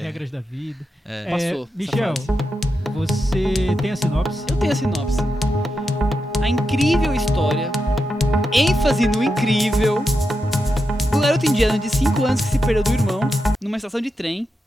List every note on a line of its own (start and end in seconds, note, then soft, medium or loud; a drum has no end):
1.93 1.98 G#3 medium
1.93 13.55 B3 medium
1.93 kick loud
1.93 high tom medium
2.10 13.55 G#4 medium
2.16 closed hi-hat medium
2.16 high tom soft
2.24 13.55 D#5 medium
2.29 2.37 G#1 medium
2.29 2.33 G#3 medium
2.39 kick loud
2.39 high tom medium
2.51 2.56 G#3 medium
2.51 13.55 G#5 medium
2.63 2.77 G#1 medium
2.63 closed hi-hat medium
2.63 high tom medium
2.75 2.83 G#2 medium
2.86 2.91 G#3 medium
2.86 kick loud
2.86 high tom soft
2.98 3.06 G#2 loud
3.09 3.18 G#2 medium
3.09 3.14 G#3 medium
3.09 closed hi-hat medium
3.09 high tom medium
3.22 3.47 F#1 loud
3.32 kick loud
3.32 high tom medium
3.45 3.53 D#1 medium
3.45 3.49 G#3 medium
3.56 3.65 A#1 medium
3.56 closed hi-hat medium
3.56 high tom soft
3.68 3.76 G#2 medium
3.68 3.72 G#3 medium
3.79 kick loud
3.79 high tom medium
4.02 4.07 G#3 medium
4.02 closed hi-hat medium
4.02 high tom medium
4.15 4.23 G#1 loud
4.25 4.30 G#3 medium
4.25 kick loud
4.25 high tom soft
4.49 4.63 G#1 medium
4.49 closed hi-hat medium
4.49 high tom medium
4.61 4.69 G#2 medium
4.61 4.65 G#3 medium
4.72 kick loud
4.72 high tom medium
4.84 4.92 G#2 loud
4.84 4.89 G#3 medium
4.95 5.05 G#2 medium
4.95 closed hi-hat medium
4.95 high tom soft
5.08 5.33 F#1 loud
5.18 5.23 G#3 medium
5.18 kick loud
5.18 high tom medium
5.31 5.39 D#1 medium
5.42 5.51 A#1 medium
5.42 5.47 G#3 medium
5.42 closed hi-hat medium
5.42 high tom medium
5.54 5.62 G#2 medium
5.65 kick loud
5.65 high tom soft
5.78 5.82 G#3 medium
5.88 closed hi-hat medium
5.88 high tom medium
6.01 6.09 G#1 loud
6.01 6.05 G#3 medium
6.12 kick loud
6.12 high tom medium
6.35 6.49 G#1 medium
6.35 6.40 G#3 medium
6.35 closed hi-hat medium
6.35 high tom soft
6.47 6.55 G#2 medium
6.58 6.63 G#3 medium
6.58 kick loud
6.58 high tom medium
6.71 6.78 G#2 loud
6.81 6.91 G#2 medium
6.81 closed hi-hat medium
6.81 high tom medium
6.94 7.19 F#1 loud
6.94 6.98 G#3 medium
7.05 kick loud
7.05 high tom soft
7.17 7.25 D#1 medium
7.17 7.21 G#3 medium
7.28 7.37 A#1 medium
7.28 closed hi-hat medium
7.28 high tom medium
7.40 7.48 G#2 medium
7.51 7.56 G#3 medium
7.51 kick loud
7.51 high tom medium
7.74 7.79 G#3 medium
7.74 closed hi-hat medium
7.74 high tom soft
7.87 7.95 G#1 medium
7.98 kick loud
7.98 high tom medium
8.10 8.14 G#3 medium
8.21 8.35 G#1 medium
8.21 closed hi-hat medium
8.21 high tom medium
8.33 8.41 G#2 medium
8.33 8.38 G#3 medium
8.44 kick loud
8.44 high tom soft
8.57 8.65 G#2 loud
8.67 8.77 G#1 medium
8.67 8.75 G#3 medium
8.67 closed hi-hat medium
8.67 high tom medium
8.80 8.88 D#1 loud
8.91 8.98 G#3 medium
8.91 kick loud
8.91 high tom medium
9.03 9.11 F#1 medium
9.03 9.07 G#4 medium
9.14 closed hi-hat medium
9.14 high tom soft
9.26 9.29 F#3 medium
9.37 9.42 G#3 medium
9.37 kick loud
9.37 high tom medium
9.37 shaker soft
9.50 mid tom medium
9.60 closed hi-hat medium
9.60 high tom soft
9.60 shaker medium
9.73 9.81 G#1 medium
9.73 9.79 G#3 medium
9.73 shaker medium
9.84 kick loud
9.84 high tom medium
9.84 shaker soft
9.96 10.00 G#3 medium
10.07 10.21 G#1 medium
10.07 closed hi-hat medium
10.07 high tom medium
10.07 shaker medium
10.20 10.27 G#2 medium
10.20 shaker soft
10.30 10.37 G#3 medium
10.30 kick loud
10.30 high tom soft
10.30 shaker soft
10.43 10.51 G#2 loud
10.53 10.63 G#2 medium
10.53 10.58 G#3 medium
10.53 closed hi-hat medium
10.53 high tom medium
10.53 shaker medium
10.65 10.91 F#1 loud
10.65 shaker soft
10.77 kick loud
10.77 high tom medium
10.77 shaker soft
10.89 10.97 D#1 medium
10.89 10.95 G#3 medium
11.00 11.09 A#1 medium
11.00 closed hi-hat medium
11.00 high tom soft
11.00 shaker medium
11.12 11.20 G#2 medium
11.12 11.17 G#3 medium
11.12 shaker soft
11.23 kick loud
11.23 high tom medium
11.23 shaker soft
11.36 mid tom medium
11.46 11.54 G#3 medium
11.46 closed hi-hat medium
11.46 high tom medium
11.46 shaker medium
11.59 11.67 G#1 loud
11.59 shaker soft
11.69 11.75 G#3 medium
11.69 kick loud
11.69 high tom soft
11.69 shaker soft
11.93 12.07 G#1 medium
11.93 closed hi-hat medium
11.93 high tom medium
11.93 shaker medium
12.05 12.13 G#2 medium
12.05 12.12 G#3 medium
12.05 shaker soft
12.16 kick loud
12.16 high tom medium
12.16 shaker soft
12.29 12.37 G#2 loud
12.29 12.33 G#3 medium
12.39 12.49 G#2 medium
12.39 closed hi-hat medium
12.39 high tom soft
12.39 shaker medium
12.52 12.77 F#1 loud
12.52 mid tom medium
12.52 shaker soft
12.63 12.70 G#3 medium
12.63 kick loud
12.63 high tom medium
12.63 shaker soft
12.75 12.83 D#1 medium
12.86 12.95 A#1 medium
12.86 12.91 G#3 medium
12.86 closed hi-hat medium
12.86 high tom medium
12.86 shaker medium
12.98 13.06 G#2 medium
12.98 mid tom medium
12.98 shaker soft
13.09 kick loud
13.09 high tom soft
13.09 shaker soft
13.22 13.28 G#3 medium
13.22 mid tom medium
13.32 closed hi-hat medium
13.32 high tom medium
13.32 shaker medium
13.45 13.53 G#1 loud
13.45 13.49 G#3 medium
13.45 shaker soft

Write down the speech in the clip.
é. Regras da vida. É. É, Passou Michel, você tem a sinopse? Eu tenho a sinopse. A incrível história, ênfase no incrível, do garoto indiano de 5 anos que se perdeu do irmão numa estação de trem